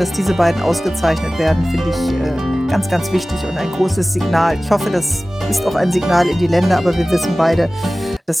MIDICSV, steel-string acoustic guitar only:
0, 0, Header, 1, 2, 480
1, 0, Start_track
1, 0, Key_signature, -2, "minor"
1, 0, Tempo, 302725
1, 420, Time_signature, 4, 2, 24, 8
1, 12948, End_track
2, 0, Start_track
2, 0, Title_t, "Steel-string acoustic guitar"
2, 0, Program_c, 0, 25
2, 0, Note_on_c, 0, 50, 90
2, 0, Note_on_c, 0, 55, 60
2, 0, Note_on_c, 0, 58, 57
2, 0, Note_on_c, 0, 62, 66
2, 163, Note_off_c, 0, 55, 0
2, 166, Note_on_c, 0, 67, 52
2, 171, Note_off_c, 0, 58, 0
2, 177, Note_off_c, 0, 62, 0
2, 199, Note_on_c, 0, 62, 46
2, 370, Note_off_c, 0, 50, 0
2, 400, Note_on_c, 0, 43, 89
2, 401, Note_off_c, 0, 67, 0
2, 417, Note_off_c, 0, 62, 0
2, 876, Note_on_c, 0, 55, 55
2, 890, Note_on_c, 0, 58, 65
2, 907, Note_on_c, 0, 62, 74
2, 912, Note_on_c, 0, 67, 61
2, 1110, Note_off_c, 0, 67, 0
2, 1123, Note_off_c, 0, 55, 0
2, 1129, Note_on_c, 0, 67, 51
2, 1130, Note_off_c, 0, 58, 0
2, 1139, Note_off_c, 0, 62, 0
2, 1163, Note_on_c, 0, 62, 47
2, 1323, Note_off_c, 0, 43, 0
2, 1363, Note_off_c, 0, 67, 0
2, 1368, Note_on_c, 0, 45, 85
2, 1379, Note_off_c, 0, 62, 0
2, 1831, Note_off_c, 0, 45, 0
2, 1843, Note_on_c, 0, 43, 82
2, 2308, Note_off_c, 0, 43, 0
2, 2335, Note_on_c, 0, 41, 91
2, 2806, Note_on_c, 0, 53, 57
2, 2820, Note_on_c, 0, 57, 64
2, 2834, Note_on_c, 0, 60, 69
2, 2842, Note_on_c, 0, 65, 63
2, 3043, Note_off_c, 0, 65, 0
2, 3048, Note_off_c, 0, 53, 0
2, 3055, Note_off_c, 0, 57, 0
2, 3062, Note_off_c, 0, 60, 0
2, 3062, Note_on_c, 0, 65, 49
2, 3093, Note_on_c, 0, 60, 45
2, 3251, Note_off_c, 0, 41, 0
2, 3289, Note_off_c, 0, 65, 0
2, 3303, Note_on_c, 0, 48, 84
2, 3305, Note_off_c, 0, 60, 0
2, 3791, Note_on_c, 0, 41, 91
2, 4214, Note_off_c, 0, 48, 0
2, 4242, Note_off_c, 0, 41, 0
2, 4270, Note_on_c, 0, 43, 94
2, 4740, Note_on_c, 0, 55, 58
2, 4748, Note_on_c, 0, 58, 62
2, 4763, Note_on_c, 0, 62, 57
2, 4768, Note_on_c, 0, 67, 72
2, 4951, Note_off_c, 0, 67, 0
2, 4970, Note_on_c, 0, 67, 53
2, 4975, Note_off_c, 0, 55, 0
2, 4979, Note_off_c, 0, 58, 0
2, 4986, Note_off_c, 0, 62, 0
2, 5012, Note_on_c, 0, 62, 43
2, 5177, Note_off_c, 0, 43, 0
2, 5203, Note_off_c, 0, 67, 0
2, 5224, Note_off_c, 0, 62, 0
2, 5225, Note_on_c, 0, 50, 90
2, 5687, Note_on_c, 0, 55, 65
2, 5698, Note_on_c, 0, 58, 60
2, 5710, Note_on_c, 0, 62, 59
2, 5716, Note_on_c, 0, 67, 69
2, 5915, Note_off_c, 0, 67, 0
2, 5928, Note_off_c, 0, 55, 0
2, 5933, Note_off_c, 0, 58, 0
2, 5934, Note_on_c, 0, 67, 53
2, 5940, Note_off_c, 0, 62, 0
2, 5969, Note_on_c, 0, 62, 41
2, 6135, Note_off_c, 0, 50, 0
2, 6164, Note_off_c, 0, 67, 0
2, 6171, Note_on_c, 0, 43, 93
2, 6182, Note_off_c, 0, 62, 0
2, 6643, Note_on_c, 0, 55, 84
2, 6663, Note_on_c, 0, 58, 95
2, 6670, Note_on_c, 0, 62, 93
2, 6687, Note_on_c, 0, 67, 101
2, 6874, Note_off_c, 0, 67, 0
2, 6886, Note_off_c, 0, 55, 0
2, 6893, Note_on_c, 0, 67, 55
2, 6896, Note_off_c, 0, 58, 0
2, 6900, Note_off_c, 0, 62, 0
2, 6930, Note_on_c, 0, 62, 45
2, 7088, Note_off_c, 0, 43, 0
2, 7124, Note_off_c, 0, 67, 0
2, 7132, Note_on_c, 0, 50, 82
2, 7143, Note_off_c, 0, 62, 0
2, 7593, Note_on_c, 0, 55, 79
2, 7618, Note_on_c, 0, 58, 90
2, 7623, Note_on_c, 0, 62, 93
2, 7635, Note_on_c, 0, 67, 105
2, 7829, Note_off_c, 0, 67, 0
2, 7841, Note_off_c, 0, 55, 0
2, 7848, Note_on_c, 0, 67, 55
2, 7853, Note_off_c, 0, 58, 0
2, 7856, Note_off_c, 0, 62, 0
2, 7884, Note_on_c, 0, 62, 43
2, 8048, Note_off_c, 0, 50, 0
2, 8081, Note_off_c, 0, 67, 0
2, 8100, Note_off_c, 0, 62, 0
2, 8104, Note_on_c, 0, 43, 95
2, 8569, Note_on_c, 0, 55, 92
2, 8590, Note_on_c, 0, 58, 97
2, 8601, Note_on_c, 0, 62, 93
2, 8606, Note_on_c, 0, 67, 100
2, 9014, Note_off_c, 0, 43, 0
2, 9030, Note_off_c, 0, 55, 0
2, 9040, Note_off_c, 0, 58, 0
2, 9046, Note_off_c, 0, 62, 0
2, 9049, Note_off_c, 0, 67, 0
2, 9058, Note_on_c, 0, 50, 86
2, 9530, Note_on_c, 0, 55, 85
2, 9545, Note_on_c, 0, 58, 86
2, 9559, Note_on_c, 0, 62, 97
2, 9566, Note_on_c, 0, 67, 95
2, 9769, Note_off_c, 0, 55, 0
2, 9769, Note_off_c, 0, 67, 0
2, 9777, Note_off_c, 0, 58, 0
2, 9784, Note_off_c, 0, 62, 0
2, 9788, Note_on_c, 0, 67, 52
2, 9830, Note_on_c, 0, 62, 45
2, 9971, Note_off_c, 0, 50, 0
2, 10011, Note_off_c, 0, 67, 0
2, 10028, Note_on_c, 0, 43, 90
2, 10032, Note_off_c, 0, 62, 0
2, 10499, Note_on_c, 0, 55, 86
2, 10513, Note_on_c, 0, 58, 91
2, 10522, Note_on_c, 0, 62, 87
2, 10529, Note_on_c, 0, 67, 98
2, 10714, Note_off_c, 0, 67, 0
2, 10733, Note_on_c, 0, 67, 49
2, 10734, Note_off_c, 0, 55, 0
2, 10741, Note_off_c, 0, 58, 0
2, 10745, Note_off_c, 0, 62, 0
2, 10764, Note_on_c, 0, 62, 40
2, 10937, Note_off_c, 0, 43, 0
2, 10964, Note_off_c, 0, 67, 0
2, 10979, Note_off_c, 0, 62, 0
2, 10987, Note_on_c, 0, 50, 92
2, 11444, Note_on_c, 0, 55, 88
2, 11466, Note_on_c, 0, 58, 98
2, 11474, Note_on_c, 0, 62, 94
2, 11482, Note_on_c, 0, 67, 97
2, 11896, Note_off_c, 0, 50, 0
2, 11908, Note_off_c, 0, 55, 0
2, 11919, Note_off_c, 0, 58, 0
2, 11923, Note_off_c, 0, 62, 0
2, 11927, Note_off_c, 0, 67, 0
2, 11932, Note_on_c, 0, 43, 94
2, 12407, Note_on_c, 0, 55, 82
2, 12425, Note_on_c, 0, 58, 95
2, 12434, Note_on_c, 0, 62, 88
2, 12442, Note_on_c, 0, 67, 98
2, 12849, Note_off_c, 0, 43, 0
2, 12870, Note_off_c, 0, 55, 0
2, 12879, Note_off_c, 0, 58, 0
2, 12882, Note_on_c, 0, 50, 87
2, 12883, Note_off_c, 0, 62, 0
2, 12887, Note_off_c, 0, 67, 0
2, 12948, Note_off_c, 0, 50, 0
2, 12948, End_track
0, 0, End_of_file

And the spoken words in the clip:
dass diese beiden ausgezeichnet werden, finde ich äh, ganz, ganz wichtig und ein großes Signal. Ich hoffe, das ist auch ein Signal in die Länder, aber wir wissen beide, dass